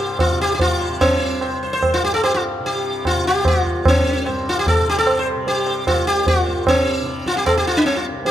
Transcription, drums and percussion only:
0.19 tabla na, tabla ge
0.40 tabla te
0.59 tabla tin, tabla ge
1.01 tabla na, tabla ge
1.41 tabla na
1.82 tabla na, tabla ge
2.24 tabla na
2.65 tabla tin
3.05 tabla na, tabla ge
3.25 tabla te
3.45 tabla na, tabla ge
3.65 tabla ge
3.85 tabla na, tabla ge
4.26 tabla na
4.67 tabla na, tabla ge
5.07 tabla na
5.27 tabla na
5.47 tabla tin
5.67 tabla na
5.87 tabla na, tabla ge
6.27 tabla tin, tabla ge
6.67 tabla na, tabla ge
7.06 tabla te
7.16 tabla te
7.26 tabla ke
7.36 tabla te
7.47 tabla na, tabla ge
7.85 tabla te
8.05 tabla te
8.25 tabla tin

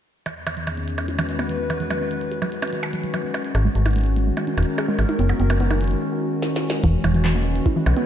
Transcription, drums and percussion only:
0.26 closed hi-hat, percussion blips
0.47 closed hi-hat, percussion blips
0.57 closed hi-hat
0.67 closed hi-hat, percussion blips
0.77 closed hi-hat
0.88 closed hi-hat
0.98 closed hi-hat, percussion blips
1.08 closed hi-hat
1.19 closed hi-hat, percussion blips
1.29 closed hi-hat
1.39 percussion blips
1.49 closed hi-hat
1.70 closed hi-hat, percussion blips
1.80 closed hi-hat
1.90 closed hi-hat, percussion blips
2.11 closed hi-hat
2.21 closed hi-hat
2.32 closed hi-hat
2.42 percussion blips
2.52 closed hi-hat
2.62 percussion blips
2.68 closed hi-hat
2.73 closed hi-hat
2.83 closed hi-hat, percussion blips
2.93 closed hi-hat
3.04 closed hi-hat
3.14 closed hi-hat, percussion blips
3.34 closed hi-hat, percussion blips
3.45 closed hi-hat
3.55 closed hi-hat, percussion blips
3.75 closed hi-hat
3.86 closed hi-hat, percussion blips
3.88 closed hi-hat
3.91 closed hi-hat
3.93 closed hi-hat
3.96 closed hi-hat
3.99 closed hi-hat
4.01 closed hi-hat
4.04 closed hi-hat
4.06 closed hi-hat
4.16 closed hi-hat
4.37 closed hi-hat, percussion blips
4.47 closed hi-hat
4.58 percussion blips
4.63 closed hi-hat
4.78 closed hi-hat, percussion blips
4.99 closed hi-hat, percussion blips
5.09 closed hi-hat
5.19 closed hi-hat
5.29 percussion blips
5.40 closed hi-hat
5.50 closed hi-hat, percussion blips
5.60 closed hi-hat
5.71 closed hi-hat, percussion blips
5.81 closed hi-hat
5.84 closed hi-hat
5.88 closed hi-hat
5.91 closed hi-hat
6.42 snare
6.56 snare
6.70 snare
6.84 kick, closed hi-hat
7.04 percussion blips
7.14 closed hi-hat
7.25 clap, closed hi-hat
7.56 closed hi-hat
7.66 kick, closed hi-hat
7.86 percussion blips
7.97 closed hi-hat

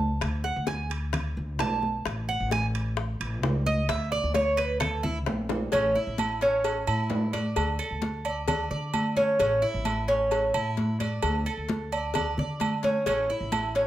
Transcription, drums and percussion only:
0.21 high bongo, high conga, high timbale
0.44 high bongo, high conga
0.67 high bongo, high conga, high timbale
0.90 high bongo, high conga, high timbale
1.13 high bongo, high conga, low conga, high timbale
1.36 high conga
1.59 high bongo, low bongo, high conga, high timbale, low timbale
1.83 high bongo, high conga
2.06 high bongo, high conga, high timbale
2.28 high conga
2.51 high bongo, high conga, high timbale
2.75 high conga, high timbale
2.97 high bongo, high conga
3.21 high conga, high timbale
3.43 high bongo, low bongo, high conga, low timbale
3.66 high conga
3.89 high bongo, high conga, high timbale
4.11 high bongo, high conga
4.34 high bongo, high conga, high timbale
4.58 high bongo, high conga, high timbale
4.81 high bongo, high conga, low conga, high timbale
5.04 high conga, low conga
5.26 high bongo, low bongo, high conga, high timbale
5.49 high bongo, high conga, low timbale
5.72 cowbell, high conga, low agogo
5.96 high conga
6.18 cowbell, high conga, low agogo
6.41 cowbell, high conga
6.64 cowbell, high conga, low agogo
6.87 high conga, low agogo
7.10 cowbell, high conga, low timbale
7.33 cowbell, high conga, low agogo
7.56 cowbell, low agogo
7.79 high conga, low agogo
8.02 cowbell, high conga
8.25 high conga, low agogo
8.48 cowbell, high conga, low conga, low agogo
8.71 high conga
8.94 cowbell, high conga, low agogo
9.16 cowbell, high conga
9.39 cowbell, high conga, low agogo
9.62 high conga
9.85 cowbell, high conga, low agogo
10.08 cowbell, high conga
10.31 cowbell, high conga, low agogo
10.54 high conga, low agogo
10.77 cowbell, high conga
11.00 cowbell, high conga, low agogo
11.22 cowbell, low agogo
11.46 high conga, low agogo
11.69 cowbell, high conga
11.92 high conga, low agogo
12.14 cowbell, high conga, low conga, low agogo
12.38 high conga, low conga
12.60 cowbell, high conga, low agogo
12.83 cowbell, high conga
13.06 cowbell, high conga, low agogo
13.29 high conga
13.52 cowbell, high conga, low agogo
13.75 cowbell, high conga

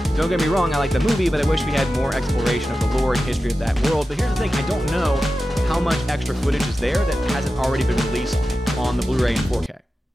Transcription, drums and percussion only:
0.05 kick, closed hi-hat, ride
0.14 snare
0.22 snare, closed hi-hat, ride
0.39 snare, closed hi-hat, ride
0.48 closed hi-hat
0.57 closed hi-hat, open hi-hat, ride
0.66 closed hi-hat
0.74 closed hi-hat, ride
0.83 snare
0.91 kick, closed hi-hat, ride
1.00 snare
1.09 snare, closed hi-hat, ride
1.17 kick, closed hi-hat
1.26 closed hi-hat, ride
1.36 snare
1.43 kick, closed hi-hat, ride
1.60 snare, closed hi-hat, ride
1.69 snare
1.77 snare, closed hi-hat, ride
1.94 kick, closed hi-hat, ride
2.04 closed hi-hat
2.12 closed hi-hat, ride
2.21 snare
2.29 kick, closed hi-hat, ride
2.38 snare
2.46 snare, closed hi-hat, open hi-hat, ride
2.64 snare, closed hi-hat, ride
2.73 snare
2.81 kick, closed hi-hat, ride
2.90 snare
2.98 snare, closed hi-hat, ride
3.15 snare, closed hi-hat, ride
3.25 closed hi-hat
3.33 kick, closed hi-hat, open hi-hat, ride
3.42 closed hi-hat
3.50 closed hi-hat, ride
3.67 kick, closed hi-hat, ride
3.76 snare
3.84 snare, closed hi-hat, ride
3.93 kick, closed hi-hat
4.01 closed hi-hat, ride
4.10 snare
4.19 kick, closed hi-hat, ride
4.36 snare, closed hi-hat, ride
4.46 snare
4.53 snare, closed hi-hat, ride
4.70 kick, closed hi-hat, ride
4.80 closed hi-hat
4.88 closed hi-hat, ride
4.97 snare
5.05 kick, closed hi-hat, ride
5.14 snare
5.22 snare, closed hi-hat, open hi-hat, ride
5.40 snare, closed hi-hat, ride
5.49 snare
5.57 kick, closed hi-hat, ride
5.66 snare
5.74 snare, closed hi-hat, ride
5.91 snare, closed hi-hat, ride
6.01 closed hi-hat
6.08 closed hi-hat, open hi-hat, ride
6.18 closed hi-hat
6.25 closed hi-hat, ride
6.35 snare
6.43 kick, closed hi-hat, ride
6.52 snare
6.60 snare, closed hi-hat, ride
6.69 kick, closed hi-hat
6.77 closed hi-hat, ride
6.87 snare
6.95 kick, closed hi-hat, ride
7.12 snare, closed hi-hat, ride
7.21 snare
7.29 snare, closed hi-hat, ride
7.46 kick, closed hi-hat, ride
7.56 closed hi-hat
7.63 closed hi-hat, ride
7.73 snare
7.81 kick, closed hi-hat, ride
7.90 snare
7.98 snare, closed hi-hat, open hi-hat, ride
8.15 snare, closed hi-hat, ride
8.25 snare
8.33 kick, closed hi-hat, ride
8.42 snare
8.50 snare, closed hi-hat, ride
8.67 snare, closed hi-hat, ride
8.77 closed hi-hat
8.84 kick, snare, closed hi-hat, open hi-hat, ride
8.93 closed hi-hat
9.02 closed hi-hat, ride
9.12 snare
9.19 kick, snare, closed hi-hat, ride
9.28 snare
9.36 snare, closed hi-hat, ride
9.45 kick
9.53 closed hi-hat, ride
9.63 closed hi-hat

